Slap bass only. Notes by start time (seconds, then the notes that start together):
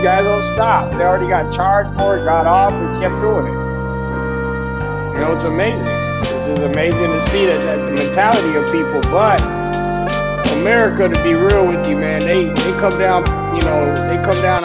Already playing: A#1
0.56 F1
0.91 G1
1.97 G1
2.69 B1
3.04 C2
4.80 G1
5.15 F1
6.22 F1
6.92 A#1
7.26 C2
9.03 F1
9.38 G1
10.45 A#1
11.15 F1
11.50 G1
13.26 G1
13.62 F1